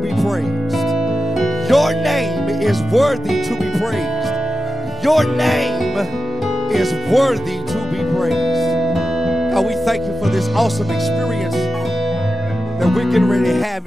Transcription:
0.10 2.64 A2 medium
0.10 1.38 C#4 medium
0.44 1.38 E3 medium
0.73 1.36 E4 medium
1.07 2.62 A3 soft
1.36 2.62 E3 medium
1.36 1.69 F#4 loud
1.69 2.65 E4 medium
2.36 2.63 C#4 soft
2.64 2.97 A2 medium
2.64 3.91 D4 medium
2.98 3.91 D3 medium
3.29 3.59 F#4 loud
3.60 3.91 F#4 medium
3.92 5.17 D3 medium
3.92 4.85 E4 medium
4.24 4.86 D4 medium
4.87 5.14 D4 soft
5.17 5.48 B2 medium
5.17 5.48 D3 soft
5.17 6.11 B3 soft
5.17 6.11 D4 medium
5.47 6.41 D3 medium
5.47 5.79 E4 medium
5.80 6.41 F#4 medium
6.12 9.62 B3 soft
6.42 7.35 D3 medium
6.42 6.73 G#4 medium
6.74 7.68 F#4 medium
7.05 7.37 C#3 medium
7.37 7.68 D3 medium
7.67 8.94 E2 medium
7.67 8.95 D4 medium
7.98 9.26 E3 medium
8.31 8.94 E4 loud
8.95 10.24 E2 medium
8.95 10.24 E4 medium
9.27 10.20 E3 soft
10.23 12.48 A2 medium
10.23 10.54 E3 soft
10.23 12.82 B3 soft
10.23 11.53 D4 medium
10.55 11.51 E3 medium
10.89 11.53 E4 medium
11.52 12.77 E3 medium
11.52 11.85 F#4 loud
11.85 12.81 E4 medium
12.16 12.48 G#2 medium
12.50 12.81 A2 medium
12.81 13.63 B2 medium
12.81 13.13 F#3 soft
12.81 13.45 B3 medium
13.14 13.63 F#3 medium
13.45 13.63 D#4 medium

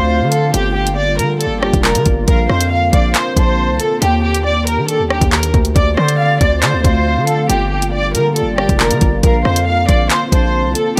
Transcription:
0.00 0.23 D2 loud
0.00 3.98 D3 medium
0.00 0.52 A3 medium
0.00 0.52 C4 medium
0.00 0.52 F4 medium
0.00 0.29 C5 medium
0.00 0.50 F5 loud
0.21 0.52 D3 loud
0.32 0.49 A4 medium
0.32 closed hi-hat medium
0.54 1.21 G1 loud
0.54 2.26 G3 medium
0.54 5.72 A#3 medium
0.54 3.98 F4 medium
0.54 0.71 G4 medium
0.54 0.95 G5 loud
0.54 closed hi-hat medium
0.75 0.92 G4 medium
0.87 closed hi-hat medium
0.97 1.14 D5 loud
1.19 1.48 D3 loud
1.19 1.36 A#4 medium
1.19 closed hi-hat medium
1.41 1.58 A4 medium
1.41 2.24 D5 loud
1.41 closed hi-hat medium
1.46 1.72 G1 loud
1.63 1.80 G4 medium
1.63 cross-stick loud
1.73 1.97 F1 loud
1.73 kick loud
1.73 closed hi-hat medium
1.84 2.01 A#4 medium
1.84 clap loud
1.95 2.05 D3 loud
1.95 closed hi-hat medium
2.06 2.27 G1 loud
2.06 kick loud
2.06 closed hi-hat medium
2.28 2.49 A#1 loud
2.28 4.00 C4 medium
2.28 2.45 A#4 medium
2.28 3.33 F5 loud
2.28 kick loud
2.28 closed hi-hat medium
2.49 2.91 F2 loud
2.49 2.67 C5 medium
2.49 cross-stick medium
2.61 closed hi-hat medium
2.71 2.88 F5 medium
2.93 3.14 A#1 loud
2.93 3.10 D5 medium
2.93 kick loud
2.93 closed hi-hat medium
3.14 3.32 C5 medium
3.14 clap loud
3.14 closed hi-hat medium
3.36 3.70 A#1 loud
3.36 3.77 C5 medium
3.36 3.98 A5 medium
3.36 kick loud
3.36 closed hi-hat medium
3.69 3.79 C2 loud
3.80 3.97 A4 medium
3.80 closed hi-hat medium
4.02 4.79 D#2 loud
4.02 5.74 D#3 medium
4.02 5.74 D4 medium
4.02 5.74 G4 medium
4.02 4.19 G4 medium
4.02 4.43 G5 loud
4.02 closed hi-hat medium
4.24 4.41 G4 medium
4.34 closed hi-hat medium
4.45 4.62 D5 loud
4.67 4.84 A#4 medium
4.67 closed hi-hat medium
4.78 5.01 D#3 loud
4.88 5.06 A4 medium
4.88 closed hi-hat medium
5.00 5.20 D#2 loud
5.10 5.28 G4 medium
5.10 cross-stick loud
5.21 5.53 D#2 loud
5.21 kick loud
5.21 closed hi-hat medium
5.32 5.49 A#4 medium
5.32 clap loud
5.43 closed hi-hat medium
5.54 5.75 D2 loud
5.54 kick loud
5.54 closed hi-hat soft
5.65 closed hi-hat medium
5.76 5.97 D2 loud
5.76 10.93 D3 medium
5.76 7.48 A3 medium
5.76 7.48 C4 medium
5.76 10.93 F4 medium
5.76 5.93 D5 medium
5.76 6.80 D5 loud
5.76 kick loud
5.76 closed hi-hat medium
5.97 6.39 D3 loud
5.97 6.14 C5 medium
5.97 cross-stick medium
6.08 closed hi-hat medium
6.19 6.36 F5 medium
6.41 6.64 D2 loud
6.41 6.58 D5 medium
6.41 kick medium
6.41 closed hi-hat medium
6.62 6.75 D3 loud
6.62 6.80 C5 medium
6.62 clap loud
6.62 closed hi-hat medium
6.73 6.84 D2 loud
6.84 7.18 D2 loud
6.84 7.25 C5 medium
6.84 7.46 F5 loud
6.84 kick loud
6.84 closed hi-hat medium
7.17 7.48 D3 loud
7.27 7.45 A4 medium
7.27 closed hi-hat medium
7.49 8.16 G1 loud
7.49 9.22 G3 medium
7.49 11.00 A#3 medium
7.49 7.66 G4 loud
7.49 7.91 G5 loud
7.49 closed hi-hat medium
7.71 7.88 G4 medium
7.82 closed hi-hat medium
7.93 8.10 D5 medium
8.15 8.43 D3 loud
8.15 8.32 A#4 medium
8.15 closed hi-hat medium
8.36 8.53 A4 medium
8.36 9.20 D5 medium
8.36 closed hi-hat medium
8.42 8.68 G1 loud
8.58 8.75 G4 medium
8.58 cross-stick loud
8.69 8.92 F1 loud
8.69 kick loud
8.69 closed hi-hat medium
8.80 8.97 A#4 medium
8.80 clap loud
8.91 9.01 D3 loud
8.91 closed hi-hat medium
9.01 9.23 G1 loud
9.01 kick loud
9.01 closed hi-hat medium
9.23 9.44 A#1 loud
9.23 10.96 C4 medium
9.23 9.40 A#4 medium
9.23 10.28 F5 loud
9.23 kick loud
9.23 closed hi-hat medium
9.45 9.87 F2 loud
9.45 9.62 C5 medium
9.45 cross-stick medium
9.56 closed hi-hat loud
9.67 9.84 F5 medium
9.89 10.10 A#1 loud
9.89 10.06 D5 medium
9.89 kick loud
9.89 closed hi-hat medium
10.10 10.27 C5 medium
10.10 clap loud
10.10 closed hi-hat medium
10.32 10.66 A#1 loud
10.32 10.73 C5 medium
10.32 10.94 A5 medium
10.32 kick medium
10.32 closed hi-hat medium
10.65 10.75 C2 loud
10.75 10.93 A4 medium
10.75 closed hi-hat medium

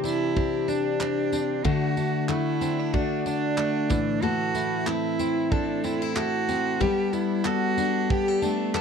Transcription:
0.00 1.64 C3 medium
0.00 1.65 E3 medium
0.00 0.35 C4 medium
0.00 1.31 C4 medium
0.00 0.68 D4 medium
0.00 0.69 E4 loud
0.00 0.35 G4 medium
0.00 1.73 G4 medium
0.04 0.68 D4 medium
0.04 tambourine medium
0.36 1.00 C4 medium
0.36 0.99 G4 medium
0.36 kick medium
0.68 1.97 D4 medium
0.68 1.66 D4 medium
0.68 1.33 D4 medium
0.68 tambourine medium
1.00 1.65 C4 medium
1.00 1.65 G4 medium
1.00 clap loud
1.32 1.72 C4 soft
1.32 2.61 D4 medium
1.32 tambourine medium
1.65 3.98 D3 medium
1.65 1.97 A3 medium
1.65 2.29 F#4 medium
1.65 2.92 F#4 medium
1.65 kick loud
1.97 2.94 A3 medium
1.97 2.60 D4 medium
1.97 tambourine medium
2.29 4.87 A3 medium
2.29 2.96 E4 loud
2.29 3.98 F#4 medium
2.29 clap loud
2.61 2.79 C4 medium
2.61 3.25 D4 medium
2.61 tambourine medium
2.79 3.26 D4 medium
2.94 3.58 A3 medium
2.94 3.26 D4 medium
2.94 3.57 F#4 medium
2.94 kick loud
3.26 3.98 D4 medium
3.26 4.24 D4 loud
3.26 tambourine medium
3.58 4.55 A3 medium
3.58 3.97 F#4 medium
3.58 clap loud
3.90 4.21 A2 medium
3.90 4.22 E3 medium
3.90 kick loud
3.90 tambourine medium
4.22 6.81 A2 medium
4.22 6.81 E3 medium
4.22 4.88 F#4 loud
4.22 5.51 A4 medium
4.55 5.52 A3 medium
4.55 5.18 E4 medium
4.55 tambourine medium
4.87 6.48 C4 medium
4.87 5.54 E4 loud
4.87 clap loud
5.19 5.83 C4 medium
5.19 5.84 E4 medium
5.19 tambourine medium
5.52 6.16 A3 medium
5.52 5.86 D4 medium
5.52 6.16 A4 medium
5.52 kick loud
5.84 6.48 C4 medium
5.84 6.02 D4 medium
5.84 6.18 E4 loud
5.84 tambourine medium
6.02 6.88 E4 medium
6.16 6.81 A3 medium
6.16 6.83 F#4 loud
6.16 6.81 A4 medium
6.16 clap loud
6.49 6.88 C4 medium
6.49 tambourine medium
6.80 8.81 G3 medium
6.80 7.12 B3 medium
6.80 7.15 G4 medium
6.80 8.10 A4 medium
6.80 kick loud
7.13 8.09 B3 medium
7.13 7.77 D4 medium
7.13 7.47 E4 medium
7.13 tambourine medium
7.45 8.81 B3 medium
7.45 8.12 F#4 loud
7.45 8.81 A4 medium
7.45 clap loud
7.78 8.42 D4 medium
7.78 tambourine medium
8.10 8.74 B3 medium
8.10 8.28 G4 medium
8.10 8.45 G4 loud
8.10 kick loud
8.28 8.73 A4 soft
8.42 8.78 A3 medium
8.42 8.81 D4 medium
8.42 tambourine medium
8.74 8.81 B3 medium
8.74 8.81 B3 loud
8.74 8.81 A4 medium
8.74 clap loud

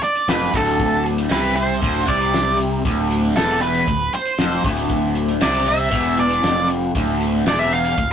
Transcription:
0.02 0.30 D5 medium
0.02 muted overdriven electric guitar stroke medium
0.02 muted fingered electric bass stroke soft
0.02 closed hi-hat medium
0.15 closed hi-hat medium
0.28 0.52 F1 medium
0.28 0.54 F2 loud
0.28 0.56 B4 medium
0.28 snare loud
0.28 closed hi-hat medium
0.53 1.27 D1 medium
0.53 1.30 D2 medium
0.53 1.03 A4 medium
0.53 kick medium
0.53 closed hi-hat medium
0.67 closed hi-hat medium
0.80 kick loud
0.80 closed hi-hat medium
1.06 closed hi-hat medium
1.18 closed hi-hat medium
1.31 1.79 C2 loud
1.31 1.82 C3 loud
1.31 1.56 B4 medium
1.31 snare loud
1.31 closed hi-hat medium
1.56 2.10 C5 medium
1.56 closed hi-hat medium
1.82 2.06 D1 medium
1.82 2.07 D2 loud
1.82 kick loud
1.82 closed hi-hat medium
2.07 2.81 C2 medium
2.07 2.84 C3 medium
2.07 2.56 D5 medium
2.07 kick medium
2.07 closed hi-hat medium
2.21 closed hi-hat medium
2.34 snare loud
2.34 closed hi-hat medium
2.60 closed hi-hat medium
2.85 3.33 D1 loud
2.85 3.36 D2 loud
2.85 kick loud
2.85 closed hi-hat medium
3.11 closed hi-hat medium
3.36 3.84 E1 medium
3.36 3.87 E2 medium
3.36 3.61 A4 medium
3.36 snare loud
3.36 closed hi-hat medium
3.62 4.14 B4 medium
3.62 closed hi-hat medium
3.75 closed hi-hat medium
3.87 4.12 D1 medium
3.87 4.08 D2 medium
3.87 kick medium
3.87 closed hi-hat medium
4.13 4.62 C5 medium
4.13 muted fingered electric bass stroke soft
4.13 muted overdriven electric guitar stroke medium
4.13 closed hi-hat medium
4.26 closed hi-hat medium
4.38 4.63 F1 medium
4.38 4.64 F2 loud
4.38 snare loud
4.38 closed hi-hat medium
4.64 5.38 D1 loud
4.64 5.41 D2 loud
4.64 kick medium
4.64 closed hi-hat medium
4.77 closed hi-hat medium
4.90 kick medium
4.90 closed hi-hat medium
5.15 closed hi-hat medium
5.29 closed hi-hat medium
5.41 5.89 C2 medium
5.41 5.91 C3 loud
5.41 5.68 D5 medium
5.41 snare loud
5.41 closed hi-hat medium
5.66 6.19 E5 loud
5.66 closed hi-hat medium
5.92 6.40 E1 loud
5.92 6.43 E2 loud
5.92 kick loud
5.92 closed hi-hat medium
6.17 6.67 D5 medium
6.17 closed hi-hat medium
6.30 closed hi-hat medium
6.43 6.92 F1 medium
6.43 6.94 F2 loud
6.43 snare loud
6.43 closed hi-hat medium
6.69 closed hi-hat medium
6.95 7.43 D1 medium
6.95 7.46 D2 medium
6.95 kick medium
6.95 closed hi-hat medium
7.21 closed hi-hat medium
7.46 7.95 E1 medium
7.46 7.97 E2 loud
7.46 7.59 D5 medium
7.46 snare loud
7.46 closed hi-hat medium
7.59 7.73 E5 medium
7.72 8.12 F5 loud
7.72 closed hi-hat medium
7.85 closed hi-hat medium
7.97 8.13 D1 medium
7.97 8.13 D2 medium
7.97 kick medium
7.97 closed hi-hat medium

